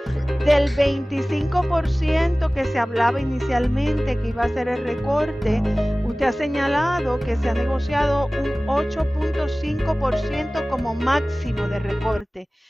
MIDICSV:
0, 0, Header, 1, 3, 480
1, 0, Start_track
1, 0, Tempo, 446761
1, 66, Time_signature, 4, 2, 24, 8
1, 13114, End_track
2, 0, Start_track
2, 0, Title_t, "Ukulele"
2, 0, Program_c, 0, 24
2, 298, Note_on_c, 0, 63, 84
2, 303, Note_on_c, 0, 67, 74
2, 305, Note_on_c, 0, 72, 92
2, 380, Note_off_c, 0, 63, 0
2, 381, Note_off_c, 0, 67, 0
2, 383, Note_off_c, 0, 72, 0
2, 426, Note_on_c, 0, 63, 75
2, 434, Note_on_c, 0, 67, 73
2, 435, Note_on_c, 0, 72, 90
2, 716, Note_off_c, 0, 63, 0
2, 717, Note_off_c, 0, 67, 0
2, 720, Note_off_c, 0, 72, 0
2, 907, Note_on_c, 0, 63, 79
2, 913, Note_on_c, 0, 67, 77
2, 920, Note_on_c, 0, 72, 76
2, 1125, Note_off_c, 0, 63, 0
2, 1129, Note_off_c, 0, 67, 0
2, 1130, Note_off_c, 0, 72, 0
2, 1256, Note_on_c, 0, 63, 87
2, 1260, Note_on_c, 0, 67, 80
2, 1269, Note_on_c, 0, 72, 84
2, 1338, Note_off_c, 0, 63, 0
2, 1341, Note_off_c, 0, 67, 0
2, 1343, Note_off_c, 0, 72, 0
2, 1387, Note_on_c, 0, 63, 81
2, 1391, Note_on_c, 0, 67, 73
2, 1397, Note_on_c, 0, 72, 76
2, 1605, Note_off_c, 0, 63, 0
2, 1608, Note_off_c, 0, 67, 0
2, 1609, Note_off_c, 0, 72, 0
2, 1738, Note_on_c, 0, 63, 88
2, 1746, Note_on_c, 0, 67, 71
2, 1747, Note_on_c, 0, 72, 85
2, 2034, Note_off_c, 0, 63, 0
2, 2036, Note_off_c, 0, 67, 0
2, 2038, Note_off_c, 0, 72, 0
2, 2226, Note_on_c, 0, 63, 86
2, 2234, Note_on_c, 0, 67, 68
2, 2235, Note_on_c, 0, 72, 92
2, 2304, Note_off_c, 0, 63, 0
2, 2306, Note_off_c, 0, 67, 0
2, 2308, Note_off_c, 0, 72, 0
2, 2347, Note_on_c, 0, 63, 85
2, 2355, Note_on_c, 0, 67, 78
2, 2363, Note_on_c, 0, 72, 74
2, 2636, Note_off_c, 0, 63, 0
2, 2640, Note_off_c, 0, 67, 0
2, 2642, Note_off_c, 0, 72, 0
2, 2827, Note_on_c, 0, 63, 78
2, 2836, Note_on_c, 0, 67, 72
2, 2839, Note_on_c, 0, 72, 92
2, 3047, Note_off_c, 0, 63, 0
2, 3048, Note_off_c, 0, 67, 0
2, 3052, Note_off_c, 0, 72, 0
2, 3176, Note_on_c, 0, 63, 81
2, 3181, Note_on_c, 0, 70, 103
2, 3188, Note_on_c, 0, 67, 67
2, 3259, Note_off_c, 0, 63, 0
2, 3262, Note_off_c, 0, 70, 0
2, 3263, Note_off_c, 0, 67, 0
2, 3303, Note_on_c, 0, 63, 82
2, 3309, Note_on_c, 0, 67, 68
2, 3316, Note_on_c, 0, 72, 96
2, 3524, Note_off_c, 0, 63, 0
2, 3528, Note_off_c, 0, 67, 0
2, 3529, Note_off_c, 0, 72, 0
2, 3653, Note_on_c, 0, 63, 91
2, 3659, Note_on_c, 0, 67, 82
2, 3666, Note_on_c, 0, 70, 100
2, 3900, Note_off_c, 0, 63, 0
2, 3904, Note_off_c, 0, 67, 0
2, 3907, Note_off_c, 0, 70, 0
2, 4143, Note_on_c, 0, 63, 83
2, 4150, Note_on_c, 0, 68, 78
2, 4155, Note_on_c, 0, 72, 94
2, 4223, Note_off_c, 0, 63, 0
2, 4227, Note_off_c, 0, 68, 0
2, 4229, Note_off_c, 0, 72, 0
2, 4265, Note_on_c, 0, 63, 83
2, 4274, Note_on_c, 0, 68, 67
2, 4276, Note_on_c, 0, 72, 90
2, 4556, Note_off_c, 0, 63, 0
2, 4558, Note_off_c, 0, 68, 0
2, 4561, Note_off_c, 0, 72, 0
2, 4753, Note_on_c, 0, 63, 81
2, 4757, Note_on_c, 0, 68, 80
2, 4765, Note_on_c, 0, 72, 70
2, 4970, Note_off_c, 0, 63, 0
2, 4972, Note_off_c, 0, 68, 0
2, 4974, Note_off_c, 0, 72, 0
2, 5106, Note_on_c, 0, 63, 83
2, 5110, Note_on_c, 0, 68, 75
2, 5120, Note_on_c, 0, 72, 78
2, 5185, Note_off_c, 0, 63, 0
2, 5188, Note_off_c, 0, 68, 0
2, 5190, Note_off_c, 0, 72, 0
2, 5230, Note_on_c, 0, 63, 81
2, 5235, Note_on_c, 0, 68, 78
2, 5240, Note_on_c, 0, 72, 75
2, 5449, Note_off_c, 0, 63, 0
2, 5452, Note_off_c, 0, 68, 0
2, 5452, Note_off_c, 0, 72, 0
2, 5582, Note_on_c, 0, 63, 81
2, 5586, Note_on_c, 0, 68, 76
2, 5595, Note_on_c, 0, 72, 82
2, 5878, Note_off_c, 0, 63, 0
2, 5881, Note_off_c, 0, 68, 0
2, 5883, Note_off_c, 0, 72, 0
2, 6063, Note_on_c, 0, 63, 77
2, 6068, Note_on_c, 0, 68, 72
2, 6072, Note_on_c, 0, 72, 88
2, 6144, Note_off_c, 0, 63, 0
2, 6144, Note_off_c, 0, 68, 0
2, 6149, Note_off_c, 0, 72, 0
2, 6189, Note_on_c, 0, 63, 80
2, 6197, Note_on_c, 0, 68, 75
2, 6204, Note_on_c, 0, 75, 93
2, 6479, Note_off_c, 0, 63, 0
2, 6483, Note_off_c, 0, 68, 0
2, 6486, Note_off_c, 0, 75, 0
2, 6673, Note_on_c, 0, 63, 77
2, 6679, Note_on_c, 0, 68, 81
2, 6685, Note_on_c, 0, 72, 75
2, 6891, Note_off_c, 0, 63, 0
2, 6895, Note_off_c, 0, 68, 0
2, 6895, Note_off_c, 0, 72, 0
2, 7025, Note_on_c, 0, 63, 83
2, 7032, Note_on_c, 0, 68, 70
2, 7034, Note_on_c, 0, 72, 98
2, 7107, Note_off_c, 0, 63, 0
2, 7108, Note_off_c, 0, 68, 0
2, 7110, Note_off_c, 0, 72, 0
2, 7149, Note_on_c, 0, 63, 85
2, 7158, Note_on_c, 0, 68, 63
2, 7162, Note_on_c, 0, 72, 88
2, 7370, Note_off_c, 0, 63, 0
2, 7372, Note_off_c, 0, 68, 0
2, 7375, Note_off_c, 0, 72, 0
2, 7498, Note_on_c, 0, 63, 82
2, 7506, Note_on_c, 0, 68, 69
2, 7507, Note_on_c, 0, 72, 88
2, 7745, Note_off_c, 0, 63, 0
2, 7747, Note_off_c, 0, 68, 0
2, 7749, Note_off_c, 0, 72, 0
2, 7979, Note_on_c, 0, 65, 85
2, 7988, Note_on_c, 0, 68, 70
2, 7992, Note_on_c, 0, 73, 92
2, 8063, Note_off_c, 0, 65, 0
2, 8065, Note_off_c, 0, 68, 0
2, 8069, Note_off_c, 0, 73, 0
2, 8111, Note_on_c, 0, 65, 90
2, 8116, Note_on_c, 0, 68, 69
2, 8118, Note_on_c, 0, 73, 93
2, 8400, Note_off_c, 0, 68, 0
2, 8401, Note_off_c, 0, 65, 0
2, 8403, Note_off_c, 0, 73, 0
2, 8584, Note_on_c, 0, 65, 70
2, 8591, Note_on_c, 0, 68, 64
2, 8594, Note_on_c, 0, 73, 92
2, 8806, Note_off_c, 0, 65, 0
2, 8808, Note_off_c, 0, 68, 0
2, 8811, Note_off_c, 0, 73, 0
2, 8937, Note_on_c, 0, 65, 91
2, 8944, Note_on_c, 0, 68, 74
2, 8948, Note_on_c, 0, 73, 93
2, 9021, Note_off_c, 0, 65, 0
2, 9025, Note_off_c, 0, 68, 0
2, 9025, Note_off_c, 0, 73, 0
2, 9069, Note_on_c, 0, 65, 85
2, 9073, Note_on_c, 0, 68, 80
2, 9081, Note_on_c, 0, 73, 78
2, 9288, Note_off_c, 0, 65, 0
2, 9291, Note_off_c, 0, 68, 0
2, 9292, Note_off_c, 0, 73, 0
2, 9415, Note_on_c, 0, 65, 82
2, 9420, Note_on_c, 0, 68, 82
2, 9427, Note_on_c, 0, 73, 90
2, 9714, Note_off_c, 0, 65, 0
2, 9717, Note_off_c, 0, 68, 0
2, 9718, Note_off_c, 0, 73, 0
2, 9895, Note_on_c, 0, 65, 81
2, 9905, Note_on_c, 0, 68, 70
2, 9908, Note_on_c, 0, 73, 90
2, 9981, Note_off_c, 0, 65, 0
2, 9982, Note_off_c, 0, 68, 0
2, 9986, Note_off_c, 0, 73, 0
2, 10029, Note_on_c, 0, 65, 89
2, 10037, Note_on_c, 0, 68, 73
2, 10041, Note_on_c, 0, 73, 92
2, 10317, Note_off_c, 0, 65, 0
2, 10321, Note_off_c, 0, 68, 0
2, 10323, Note_off_c, 0, 73, 0
2, 10515, Note_on_c, 0, 65, 75
2, 10520, Note_on_c, 0, 68, 73
2, 10529, Note_on_c, 0, 73, 78
2, 10730, Note_off_c, 0, 65, 0
2, 10733, Note_off_c, 0, 68, 0
2, 10735, Note_off_c, 0, 73, 0
2, 10866, Note_on_c, 0, 68, 76
2, 10869, Note_on_c, 0, 65, 85
2, 10874, Note_on_c, 0, 73, 64
2, 10875, Note_on_c, 0, 75, 94
2, 10944, Note_off_c, 0, 65, 0
2, 10945, Note_off_c, 0, 68, 0
2, 10949, Note_off_c, 0, 75, 0
2, 10985, Note_off_c, 0, 73, 0
2, 10985, Note_on_c, 0, 65, 85
2, 10994, Note_on_c, 0, 68, 74
2, 11004, Note_on_c, 0, 73, 78
2, 11100, Note_on_c, 0, 77, 83
2, 11204, Note_off_c, 0, 65, 0
2, 11209, Note_off_c, 0, 68, 0
2, 11211, Note_off_c, 0, 73, 0
2, 11337, Note_on_c, 0, 65, 89
2, 11346, Note_on_c, 0, 68, 73
2, 11352, Note_on_c, 0, 73, 99
2, 11549, Note_off_c, 0, 77, 0
2, 11582, Note_off_c, 0, 65, 0
2, 11584, Note_off_c, 0, 68, 0
2, 11589, Note_off_c, 0, 73, 0
2, 11819, Note_on_c, 0, 63, 91
2, 11826, Note_on_c, 0, 68, 81
2, 11831, Note_on_c, 0, 70, 94
2, 11899, Note_off_c, 0, 63, 0
2, 11903, Note_off_c, 0, 68, 0
2, 11905, Note_off_c, 0, 70, 0
2, 11949, Note_on_c, 0, 63, 84
2, 11955, Note_on_c, 0, 68, 77
2, 11962, Note_on_c, 0, 70, 99
2, 12235, Note_off_c, 0, 63, 0
2, 12238, Note_off_c, 0, 68, 0
2, 12242, Note_off_c, 0, 70, 0
2, 12426, Note_on_c, 0, 63, 81
2, 12433, Note_on_c, 0, 68, 69
2, 12434, Note_on_c, 0, 70, 91
2, 12644, Note_off_c, 0, 63, 0
2, 12645, Note_off_c, 0, 68, 0
2, 12648, Note_off_c, 0, 70, 0
2, 12773, Note_on_c, 0, 63, 85
2, 12783, Note_on_c, 0, 68, 77
2, 12783, Note_on_c, 0, 70, 99
2, 12857, Note_off_c, 0, 63, 0
2, 12858, Note_off_c, 0, 68, 0
2, 12860, Note_off_c, 0, 70, 0
2, 12900, Note_on_c, 0, 63, 88
2, 12905, Note_on_c, 0, 68, 66
2, 12910, Note_on_c, 0, 70, 95
2, 13114, Note_off_c, 0, 63, 0
2, 13114, Note_off_c, 0, 68, 0
2, 13114, Note_off_c, 0, 70, 0
2, 13114, End_track
3, 0, Start_track
3, 0, Title_t, "Upright bass"
3, 0, Program_c, 1, 32
3, 67, Note_on_c, 1, 36, 109
3, 743, Note_off_c, 1, 36, 0
3, 790, Note_on_c, 1, 43, 88
3, 909, Note_off_c, 1, 43, 0
3, 917, Note_on_c, 1, 43, 89
3, 1469, Note_off_c, 1, 43, 0
3, 1511, Note_on_c, 1, 36, 94
3, 1958, Note_off_c, 1, 36, 0
3, 1989, Note_on_c, 1, 36, 117
3, 2665, Note_off_c, 1, 36, 0
3, 2709, Note_on_c, 1, 43, 82
3, 2829, Note_off_c, 1, 43, 0
3, 2840, Note_on_c, 1, 43, 85
3, 3391, Note_off_c, 1, 43, 0
3, 3423, Note_on_c, 1, 36, 91
3, 3874, Note_off_c, 1, 36, 0
3, 3908, Note_on_c, 1, 32, 109
3, 4586, Note_off_c, 1, 32, 0
3, 4629, Note_on_c, 1, 39, 89
3, 4747, Note_off_c, 1, 39, 0
3, 4754, Note_on_c, 1, 39, 85
3, 5309, Note_off_c, 1, 39, 0
3, 5349, Note_on_c, 1, 32, 94
3, 5799, Note_off_c, 1, 32, 0
3, 5821, Note_on_c, 1, 32, 114
3, 6503, Note_off_c, 1, 32, 0
3, 6547, Note_on_c, 1, 39, 90
3, 6667, Note_off_c, 1, 39, 0
3, 6673, Note_on_c, 1, 39, 90
3, 7229, Note_off_c, 1, 39, 0
3, 7270, Note_on_c, 1, 36, 92
3, 7720, Note_off_c, 1, 36, 0
3, 7749, Note_on_c, 1, 37, 112
3, 8427, Note_off_c, 1, 37, 0
3, 8471, Note_on_c, 1, 32, 86
3, 8592, Note_off_c, 1, 32, 0
3, 8599, Note_on_c, 1, 32, 84
3, 9151, Note_off_c, 1, 32, 0
3, 9185, Note_on_c, 1, 37, 87
3, 9636, Note_off_c, 1, 37, 0
3, 9665, Note_on_c, 1, 37, 105
3, 10343, Note_off_c, 1, 37, 0
3, 10390, Note_on_c, 1, 32, 91
3, 10510, Note_off_c, 1, 32, 0
3, 10517, Note_on_c, 1, 32, 87
3, 11068, Note_off_c, 1, 32, 0
3, 11106, Note_on_c, 1, 37, 93
3, 11554, Note_off_c, 1, 37, 0
3, 11587, Note_on_c, 1, 39, 111
3, 12262, Note_off_c, 1, 39, 0
3, 12310, Note_on_c, 1, 34, 85
3, 12428, Note_off_c, 1, 34, 0
3, 12436, Note_on_c, 1, 34, 89
3, 12986, Note_off_c, 1, 34, 0
3, 13020, Note_on_c, 1, 39, 93
3, 13114, Note_off_c, 1, 39, 0
3, 13114, End_track
0, 0, End_of_file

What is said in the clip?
Del 25% que se hablaba inicialmente que iba a ser el recorte, usted ha señalado que se ha negociado un 8.5% como máximo de recorte,